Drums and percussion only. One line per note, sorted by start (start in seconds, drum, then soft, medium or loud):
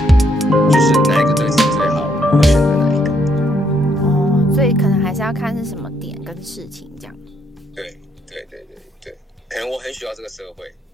0.09 kick medium
0.20 closed hi-hat medium
0.41 closed hi-hat medium
0.73 closed hi-hat medium
0.94 closed hi-hat medium
1.05 closed hi-hat medium
1.37 closed hi-hat medium
1.58 snare loud
1.58 clap medium
1.58 closed hi-hat medium
2.43 kick loud
2.43 snare loud
2.43 open hi-hat medium